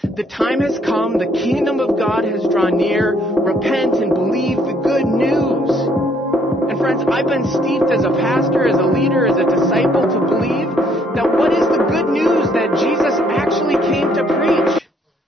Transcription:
<<
  \new Staff \with { instrumentName = "Synth texture" } { \time 4/4 \key f \minor \tempo 4 = 162 <c'' c'''>1~ | <c'' c'''>1~ | <c'' c'''>1~ | <c'' c'''>1~ |
<c'' c'''>1~ | <c'' c'''>1~ | <c'' c'''>1~ | <c'' c'''>1 |
<f'' f'''>1~ | <f'' f'''>1 | }
  \new DrumStaff \with { instrumentName = "Drums" } \drummode { \time 4/4 <hho bd>16 hh16 hho8 <hho sn>16 sn16 <hho bd>16 sn16 hho16 sn16 <hho sn>8 <hho sn>8 <hho sn>8 | <hho bd>16 sn16 hho16 hh16 <hho sn>8 <hho bd>16 sn16 hho8 <hho sn>8 <hho sn>16 <hho sn>16 <hho sn>16 sn16 | <hho bd>16 hh16 hho8 <hho sn>16 sn16 <hho bd>16 sn16 hho16 sn16 <hho sn>8 <hho sn>8 <hho sn>8 | <hho bd>16 sn16 hho16 hh16 <hho sn>8 <hho bd>16 sn16 <hho sn>16 <hho sn>32 <hho sn>32 <hho bd>16 sn16 hho16 sn16 hho16 sn16 |
<hho bd>16 hh16 hho8 <hho sn>16 sn16 <hho bd>16 sn16 hho16 sn16 <hho sn>8 <hho sn>8 <hho sn>8 | <hho bd>16 sn16 hho16 hh16 <hho sn>8 <hho bd>16 sn16 hho8 <hho sn>8 <hho sn>16 <hho sn>16 <hho sn>16 sn16 | <hho bd>16 hh16 hho8 <hho sn>16 sn16 <hho sn>16 <hho sn>32 <hho sn>32 hho16 sn16 <hho sn>16 <hho sn>16 <hho sn>8 <hho sn>16 sn16 | <hho bd>16 sn16 hho16 hh16 <hho sn>8 hho8 <hho bd>16 <hho sn>16 <hho sn>32 <hho sn>32 <hho sn>32 <hho sn>32 <hho sn>16 sn16 <hho sn>16 <hho sn>16 |
<hho bd>16 hh16 hho8 <hho sn>16 sn16 <hho bd>16 sn16 hho16 sn16 <hho sn>8 <hho sn>8 <hho sn>8 | <hho bd>16 sn16 hho16 hh16 <hho sn>8 <hho bd>16 sn16 hho8 <hho sn>8 <hho sn>16 <hho sn>16 <hho sn>8 | }
>>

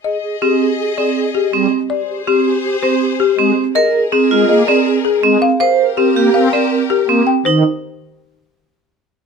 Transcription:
<<
  \new Staff \with { instrumentName = "Marimba" } { \time 5/4 \key aes \lydian \tempo 4 = 162 ees''8 r8 g'8 r4 d''8 r8 g'8 r4 | d''8 r8 g'8 r4 c''8 r8 g'8 r4 | ees''8 r8 aes'8 r8 ees''8 d''8 r8 aes'8 r8 f''8 | f''8 r8 g'8 r8 f''8 d''8 r8 g'8 r8 g''8 |
c''8 r1 r8 | }
  \new Staff \with { instrumentName = "String section" } { \time 5/4 \key aes \lydian <aes' ees''>1~ <aes' ees''>8 r8 | <aes' c''>1~ <aes' c''>8 r8 | <aes' bes'>1~ <aes' bes'>8 r8 | <g' bes'>1~ <g' bes'>8 r8 |
r1 r4 | }
  \new Staff \with { instrumentName = "Alto flute" } { \time 5/4 \key aes \lydian aes'8 aes'8 aes'8 aes'8 aes'8 aes'8 aes'8 aes'8 aes'8 r8 | g'8 g'8 g'8 g'8 g'8 g'8 g'8 g'8 g'8 r8 | aes'8 aes'8 aes'8 aes'8 aes'8 aes'8 aes'8 aes'8 aes'8 r8 | bes'8 bes'8 bes'8 bes'8 bes'8 bes'8 bes'8 bes'8 bes'8 r8 |
r1 r4 | }
  \new Staff \with { instrumentName = "Vibraphone" } { \time 5/4 \key aes \lydian r4 c'8 r4 c'8 r4 c'8 r8 | r4 c'8 r4 c'8 r4 c'8 r8 | bes'8 r8 c'8 f'8 r8 c'8 r4 c'8 r8 | c''8 r8 c'8 g'8 r8 c'8 r4 c'8 r8 |
ees'8 r1 r8 | }
  \new Staff \with { instrumentName = "Pipe organ" } { \clef bass \time 5/4 \key aes \lydian r1 g8 r8 | r1 aes8 r8 | r4. aes8 bes8 r4. aes8 r8 | r4. bes8 c'8 r4. bes8 r8 |
ees8 r1 r8 | }
>>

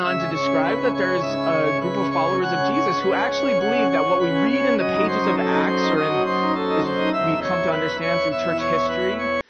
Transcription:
<<
  \new Staff \with { instrumentName = "Pipe organ" } { \time 4/4 \key cis \minor \tempo 4 = 102 << { e''8 cis''8 b'8 cis''8 e''8 cis''8 b'8 cis''8 | fis''8 cis''8 b'8 cis''8 fis''8 cis''8 b'8 cis''8 | dis''8 c''8 a'8 c''8 dis''8 c''8 a'8 c''8 | e''8 cis''8 b'8 cis''8 e''8 cis''8 b'8 cis''8 | } \\ { cis,16 cis'16 r16 cis'16 r16 cis'16 r16 cis'16 gis,16 cis'16 r16 cis'16 r16 cis'16 r16 cis'16 | cis,16 cis'16 r16 cis'16 r16 cis'16 r16 cis'16 cis16 cis'16 r16 cis'16 r16 cis'16 r16 cis'16 | fis,16 dis'16 r16 dis'16 r16 dis'16 r16 dis'16 fis,16 fis16 r16 dis'16 r16 dis'16 r16 dis'16 | e,2 e,16 e16 r4. | } >> }
  \new Staff \with { instrumentName = "Pipe organ" } { \clef bass \time 4/4 \key cis \minor cis,,1 | cis,,1 | fis,,2 fis,,2 | e,,2 e,,2 | }
>>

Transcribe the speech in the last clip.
on to describe that there's a group of followers of Jesus who actually believe that what we read in the pages of Acts or in, as we come to understand through church history,